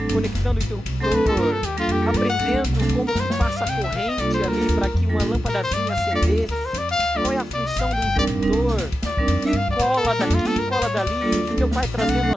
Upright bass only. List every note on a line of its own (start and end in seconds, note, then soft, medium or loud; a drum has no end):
0.08 0.34 G1 medium
0.35 0.59 F#1 medium
0.60 0.85 A1 medium
0.86 1.10 C2 medium
1.11 1.25 D2 medium
1.26 muted upright bass stroke soft
1.36 1.61 G2 medium
1.63 1.87 D#2 medium
1.88 2.13 F2 medium
2.14 2.38 G2 medium
2.39 2.64 D2 medium
2.65 2.89 C2 medium
2.90 3.15 D2 medium
3.15 3.40 F#2 medium
3.41 3.65 G2 medium
3.66 3.91 C2 medium
3.92 4.06 A#1 medium
4.06 muted upright bass stroke soft
4.18 4.42 C2 medium
4.43 4.68 D2 medium
4.69 4.83 D#2 medium
4.84 muted upright bass stroke soft
4.94 5.19 F2 medium
5.20 5.44 A2 medium
5.45 5.70 A#2 medium
5.71 5.96 G2 medium
5.97 6.21 F2 medium
6.22 6.47 D#2 medium
6.48 6.73 D2 medium
6.73 6.98 F2 medium
6.99 7.24 D2 medium
7.25 7.50 D#2 medium
7.50 7.75 C2 medium
7.76 8.01 A1 medium
8.02 8.26 G1 medium
8.27 8.35 A#1 medium
8.35 8.42 G1 medium
8.43 8.51 D#1 medium
8.53 8.77 C2 medium
8.77 8.91 D2 medium
8.92 muted upright bass stroke soft
9.03 9.27 D#2 medium
9.28 9.42 F2 medium
9.43 muted upright bass stroke soft
9.53 9.78 G2 medium
9.79 10.04 A2 medium
10.05 10.29 A#2 medium
10.30 10.44 F2 medium
10.45 muted upright bass stroke soft
10.55 10.80 G2 medium
10.82 11.05 A2 medium
11.06 11.31 D2 medium
11.32 11.57 D#2 medium
11.57 11.82 D2 medium
11.82 12.07 A#1 medium
12.08 12.33 C2 medium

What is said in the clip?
conectando o interruptor, aprendendo como que passa a corrente ali para que uma lâmpadazinha acendesse, qual é a função do interruptor, e cola daqui, cola dali, e meu pai trazendo uma